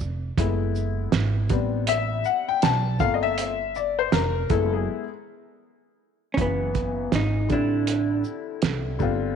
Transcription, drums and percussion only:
0.00 shaker
0.38 kick, closed hi-hat
0.75 shaker
1.12 snare, closed hi-hat
1.49 kick, closed hi-hat, shaker
1.87 closed hi-hat
2.24 shaker
2.62 snare, closed hi-hat
3.00 kick, shaker
3.38 closed hi-hat
3.75 shaker
4.12 snare, closed hi-hat
4.50 kick, closed hi-hat, shaker
6.37 kick, closed hi-hat
6.75 kick, closed hi-hat, shaker
7.12 snare, closed hi-hat
7.50 kick, closed hi-hat, shaker
7.87 closed hi-hat
8.24 shaker
8.62 snare, closed hi-hat
9.00 kick, shaker

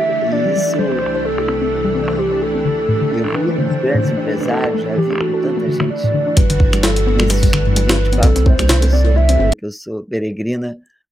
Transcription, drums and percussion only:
0.74 finger snap
0.92 finger snap
0.99 finger snap
1.06 finger snap
1.38 finger snap
1.48 finger snap
2.08 finger snap
3.24 finger snap
3.26 finger snap
3.28 finger snap
3.30 finger snap
3.32 finger snap
3.34 finger snap
4.41 finger snap
4.43 finger snap
4.46 finger snap
4.48 finger snap
4.51 finger snap
4.54 finger snap
4.57 finger snap
4.61 finger snap
4.64 finger snap
5.10 finger snap
5.13 finger snap
5.15 finger snap
5.18 finger snap
5.21 finger snap
5.80 finger snap
6.37 kick, closed hi-hat
6.50 closed hi-hat
6.60 kick
6.73 finger snap, closed hi-hat
6.83 snare, closed hi-hat
6.96 closed hi-hat
7.20 finger snap
7.30 closed hi-hat
7.43 kick, closed hi-hat
7.53 finger snap
7.76 closed hi-hat
7.89 finger snap, snare, closed hi-hat
8.13 closed hi-hat
8.23 kick, closed hi-hat
8.36 closed hi-hat
8.46 kick
8.59 finger snap, closed hi-hat
8.69 snare, closed hi-hat
8.82 closed hi-hat
9.29 closed hi-hat

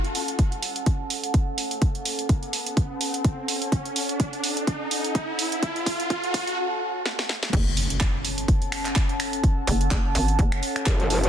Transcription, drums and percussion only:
0.04 closed hi-hat
0.15 open hi-hat
0.28 closed hi-hat
0.39 kick, closed hi-hat
0.52 closed hi-hat
0.62 open hi-hat
0.76 closed hi-hat
0.86 kick, closed hi-hat
1.10 open hi-hat
1.24 closed hi-hat
1.34 kick, closed hi-hat
1.58 open hi-hat
1.71 closed hi-hat
1.82 kick, closed hi-hat
1.95 closed hi-hat
2.05 open hi-hat
2.19 closed hi-hat
2.29 kick, closed hi-hat
2.43 closed hi-hat
2.53 open hi-hat
2.66 closed hi-hat
2.77 kick, closed hi-hat
3.01 open hi-hat
3.14 closed hi-hat
3.24 kick, closed hi-hat
3.48 open hi-hat
3.62 closed hi-hat
3.72 kick, closed hi-hat
3.85 closed hi-hat
3.96 open hi-hat
4.09 closed hi-hat
4.20 kick, closed hi-hat
4.33 closed hi-hat
4.44 open hi-hat
4.57 closed hi-hat
4.67 kick, closed hi-hat
4.91 open hi-hat
5.04 closed hi-hat
5.15 kick, closed hi-hat
5.39 open hi-hat
5.52 closed hi-hat
5.63 kick, closed hi-hat
5.76 closed hi-hat
5.86 kick, open hi-hat
6.00 closed hi-hat
6.10 kick, closed hi-hat
6.24 closed hi-hat
6.34 kick, open hi-hat
6.47 closed hi-hat
7.06 snare
7.19 snare
7.29 snare
7.43 snare
7.53 kick, closed hi-hat, crash
7.77 open hi-hat
7.90 closed hi-hat
8.01 kick, clap, closed hi-hat
8.25 open hi-hat
8.38 closed hi-hat
8.48 kick, closed hi-hat
8.62 closed hi-hat
8.72 finger snap, open hi-hat
8.85 clap, closed hi-hat
8.96 finger snap, kick, clap, closed hi-hat
9.09 closed hi-hat
9.20 finger snap, open hi-hat
9.33 closed hi-hat
9.44 kick, closed hi-hat
9.67 open hi-hat
9.81 closed hi-hat
9.91 kick, clap, closed hi-hat
10.15 open hi-hat
10.28 closed hi-hat
10.39 kick, closed hi-hat
10.52 finger snap, closed hi-hat
10.63 open hi-hat
10.76 finger snap, closed hi-hat
10.86 kick, clap, closed hi-hat
11.00 closed hi-hat
11.10 open hi-hat
11.24 closed hi-hat

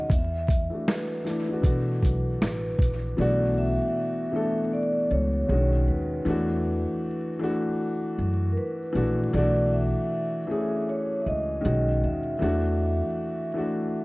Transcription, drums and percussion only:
0.10 kick, closed hi-hat
0.48 kick, closed hi-hat
0.88 finger snap, snare, closed hi-hat
1.26 snare, closed hi-hat
1.63 kick, closed hi-hat
2.03 kick, closed hi-hat
2.42 finger snap, snare, closed hi-hat
2.79 kick, closed hi-hat

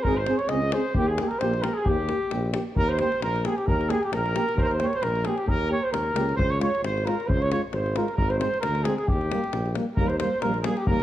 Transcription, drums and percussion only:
0.05 davul low
0.26 davul high
0.39 davul high
0.49 davul high
0.62 davul high
0.72 davul high
0.95 davul low
1.18 davul high
1.31 davul high
1.41 davul high
1.54 davul high
1.64 davul high
1.86 davul low
2.09 davul high
2.31 davul high
2.54 davul high
2.76 davul low
2.89 davul high
2.99 davul high
3.12 davul high
3.22 davul high
3.36 davul high
3.45 davul high
3.58 davul high
3.68 davul low
3.81 davul high
3.90 davul high
4.03 davul high
4.13 davul high
4.26 davul high
4.36 davul high
4.49 davul high
4.58 davul low
4.71 davul high
4.80 davul high
4.93 davul high
5.03 davul high
5.15 davul high
5.25 davul high
5.38 davul high
5.48 davul low
5.94 davul high
6.16 davul high
6.29 davul high
6.39 davul low
6.52 davul high
6.61 davul high
6.75 davul high
6.84 davul high
6.97 davul high
7.07 davul high
7.20 davul high
7.30 davul low
7.42 davul high
7.52 davul high
7.73 davul high
7.86 davul high
7.96 davul high
8.08 davul high
8.18 davul low
8.30 davul high
8.41 davul high
8.54 davul high
8.63 davul high
8.75 davul high
8.85 davul high
8.98 davul high
9.08 davul low
9.21 davul high
9.32 davul high
9.44 davul high
9.53 davul high
9.66 davul high
9.75 davul high
9.97 davul low
10.10 davul high
10.20 davul high
10.42 davul high
10.54 davul high
10.64 davul high
10.77 davul high
10.87 davul low

